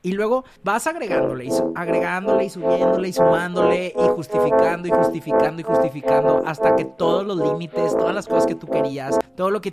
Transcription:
1.08 1.30 A1 loud
1.08 1.25 A3 soft
1.08 1.25 C4 medium
1.47 1.69 E2 medium
1.47 1.63 A3 medium
1.47 1.65 C4 medium
1.85 1.99 A1 medium
1.85 2.01 A3 medium
1.85 2.03 C4 medium
2.25 2.37 E2 medium
2.25 2.40 A3 medium
2.25 2.41 C4 medium
2.62 2.77 A3 medium
2.62 2.78 C4 medium
2.78 3.00 F1 medium
2.78 2.94 A3 medium
2.78 2.95 C4 medium
3.16 3.39 F1 medium
3.16 3.33 A3 medium
3.16 3.33 C4 medium
3.56 3.70 E1 medium
3.56 3.72 G#3 medium
3.56 3.73 B3 medium
3.96 4.08 B1 medium
3.96 4.11 G#3 medium
3.96 4.11 B3 medium
4.31 4.47 G#3 medium
4.31 4.49 B3 medium
4.49 4.73 A1 medium
4.49 4.65 A3 medium
4.49 4.66 C4 medium
4.89 5.11 E2 medium
4.89 5.06 A3 medium
4.89 5.06 C4 medium
5.29 5.42 A1 medium
5.29 5.44 A3 medium
5.29 5.45 C4 medium
5.67 5.79 E2 medium
5.67 5.82 A3 medium
5.71 5.85 C4 medium
6.04 6.21 A3 medium
6.04 6.20 C4 medium
6.21 6.44 F1 medium
6.21 6.37 A3 medium
6.21 6.39 C4 medium
6.60 6.83 C2 medium
6.60 6.76 A3 medium
6.60 6.77 C4 medium
7.00 7.13 E1 medium
7.00 7.17 G#3 soft
7.00 7.16 B3 medium
7.37 7.49 B1 medium
7.37 7.54 G#3 medium
7.37 7.52 B3 soft
7.74 7.90 G#3 medium
7.74 7.88 B3 soft
7.89 8.12 A1 loud
7.89 8.08 A3 soft
7.89 8.05 C4 medium
8.29 8.51 E2 medium
8.29 8.45 A3 medium
8.29 8.46 C4 medium
8.68 8.81 A1 medium
8.68 8.86 A3 soft
8.68 8.85 C4 medium
9.08 9.19 E2 medium
9.08 9.21 A3 medium
9.08 9.21 C4 medium

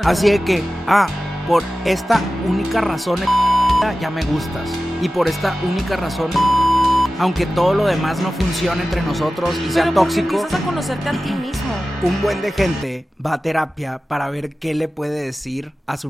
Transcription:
0.03 0.80 E1 medium
0.03 kick loud
0.03 ride medium
0.56 ride medium
1.08 1.46 G1 loud
1.08 ride medium
1.60 1.99 B1 medium
1.60 ride medium
2.12 2.90 C2 medium
2.12 snare loud
2.12 ride loud
2.65 ride medium
3.17 3.94 B1 medium
3.17 ride loud
3.69 kick medium
3.69 ride medium
4.21 4.99 E1 medium
4.21 kick loud
4.21 ride loud
4.74 ride medium
5.27 5.65 G1 loud
5.27 ride loud
5.79 6.17 B1 medium
5.79 kick medium
5.79 ride medium
6.31 7.08 C2 medium
6.31 snare loud
6.31 ride loud
6.84 ride medium
7.13 snare soft
7.36 8.13 G#1 medium
7.36 kick medium
7.36 ride loud
7.92 snare medium
8.17 snare medium
8.40 9.18 A1 medium
8.40 kick loud
8.40 crash loud
8.40 crash medium
8.93 kick medium
8.93 crash medium
9.45 10.23 E2 medium
9.45 crash medium
9.98 crash medium
10.50 11.27 G1 loud
10.50 snare loud
10.50 crash medium
11.01 crash medium
11.54 12.31 C#2 medium
11.54 kick medium
11.54 crash medium
12.06 crash medium
12.58 12.83 D2 medium
12.58 kick loud
12.58 crash loud

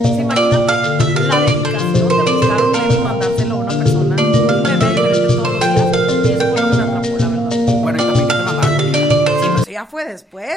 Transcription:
0.00 0.20 A#3 medium
0.00 0.36 A#4 medium
0.00 0.20 F5 medium
0.04 0.35 D5 medium
0.04 0.36 D5 medium
0.04 0.52 F5 medium
0.04 shekere medium
0.20 0.67 E5 medium
0.31 0.37 E5 medium
0.36 0.68 F4 medium
0.36 0.84 D5 medium
0.36 0.69 D5 loud
0.36 0.84 G5 medium
0.36 shekere medium
0.52 0.84 D5 medium
0.52 1.00 G5 medium
0.52 shekere medium
0.68 0.98 F5 loud
0.68 1.15 E6 medium
0.83 1.15 D3 medium
0.83 1.31 A4 medium
0.83 shekere medium
0.99 1.31 D3 medium
0.99 1.47 F4 medium
0.99 1.15 E5 loud
0.99 shekere medium
1.15 1.63 G4 medium
1.15 1.63 A#4 medium
1.15 1.32 F5 loud
1.31 1.63 D4 medium
1.31 1.46 D5 medium
1.31 shekere medium
1.47 1.79 D3 medium
1.47 1.52 D5 medium
1.47 shekere medium
1.63 1.95 A4 medium
1.63 2.09 C5 medium
1.79 2.11 F3 medium
1.79 2.27 F4 medium
1.79 shekere medium
1.94 2.26 F3 medium
1.94 2.26 A4 medium
1.94 2.42 C5 medium
1.94 shekere medium
2.10 2.57 A#4 medium
2.10 2.25 C5 medium
2.26 2.59 C4 medium
2.26 2.75 A4 medium
2.26 2.74 D5 medium
2.26 2.41 D5 medium
2.26 shekere medium
2.42 2.74 A4 medium
2.42 2.57 C5 medium
2.42 2.90 D5 medium
2.42 shekere medium
2.58 3.06 A#4 medium
2.58 2.74 C5 medium
2.73 3.06 A#3 medium
2.73 3.65 A#4 medium
2.73 3.22 F5 medium
2.73 shekere medium
2.90 3.22 A#3 medium
2.90 3.38 D5 medium
2.90 shekere medium
3.05 3.53 E5 medium
3.05 3.54 G5 medium
3.21 3.53 A#4 medium
3.21 shekere medium
3.38 3.70 A#3 medium
3.38 shekere medium
3.53 3.85 F5 medium
3.69 4.01 D3 medium
3.69 4.17 D4 medium
3.69 4.02 D5 medium
3.69 shekere medium
3.85 4.17 D3 medium
3.85 4.17 F4 medium
3.85 4.33 A4 medium
3.85 shekere medium
4.01 4.49 G4 medium
4.18 4.49 A3 medium
4.18 4.65 A#3 medium
4.18 4.65 F4 medium
4.18 4.47 D5 medium
4.18 shekere medium
4.33 4.65 F4 medium
4.33 4.81 A#4 medium
4.33 shekere medium
4.49 4.97 G4 medium
4.49 4.64 F5 medium
4.65 4.97 F3 medium
4.65 5.13 C5 medium
4.65 4.80 F5 medium
4.65 shekere medium
4.81 5.13 F3 medium
4.81 5.29 A4 medium
4.81 4.96 E5 medium
4.81 shekere medium
4.97 5.45 A#4 medium
4.97 5.41 D5 medium
4.97 5.45 D5 medium
5.13 5.44 F4 medium
5.13 shekere medium
5.29 5.61 F3 medium
5.29 shekere medium
5.45 5.92 C5 medium
5.45 5.61 C5 medium
5.61 5.92 F3 medium
5.61 6.08 F4 medium
5.61 5.75 A4 medium
5.61 5.90 G5 loud
5.61 shekere medium
5.76 6.08 A4 medium
5.76 6.24 C5 medium
5.76 shekere medium
5.93 6.39 A#4 medium
5.93 6.37 F5 loud
6.08 6.40 C4 medium
6.08 6.56 A4 medium
6.08 6.56 D5 medium
6.08 shekere medium
6.24 6.56 A4 medium
6.24 6.72 D5 medium
6.24 shekere medium
6.40 6.88 A#4 medium
6.40 6.56 G5 medium
6.56 6.88 A#3 medium
6.56 7.04 F5 medium
6.56 7.01 F5 medium
6.56 shekere medium
6.72 7.04 A#3 medium
6.72 7.20 D5 medium
6.72 shekere medium
6.87 7.35 E5 medium
6.87 7.35 G5 medium
7.04 7.35 A#4 medium
7.04 shekere medium
7.19 7.51 A#3 medium
7.19 shekere medium
7.36 7.83 F5 medium
7.51 7.83 A#3 medium
7.51 7.99 A#4 medium
7.51 7.67 D5 medium
7.51 shekere medium
7.67 7.98 D5 medium
7.67 7.99 D5 medium
7.67 8.15 F5 medium
7.67 shekere medium
7.83 8.31 E5 medium
7.99 8.31 F4 medium
7.99 8.28 D5 loud
7.99 8.46 D5 medium
7.99 8.47 G5 medium
7.99 shekere medium
8.15 8.47 D5 medium
8.15 8.62 G5 medium
8.15 shekere medium
8.30 8.62 F5 loud
8.30 8.78 E6 medium
8.47 8.78 D3 medium
8.47 8.94 A4 medium
8.47 shekere medium
8.62 8.94 D3 medium
8.62 9.10 F4 medium
8.62 8.79 E5 loud
8.62 shekere medium
8.79 9.26 G4 medium
8.79 8.95 F5 medium
8.94 9.26 D4 medium
8.94 9.09 D5 medium
8.94 shekere medium
9.10 9.42 D3 medium
9.10 9.25 D5 medium
9.10 shekere medium
9.26 9.57 A4 medium
9.26 9.64 C5 loud
9.42 9.64 F3 medium
9.42 9.64 F4 medium
9.42 shekere medium
9.57 9.64 F3 medium
9.57 9.64 A4 medium
9.57 9.64 C5 medium
9.57 shekere medium

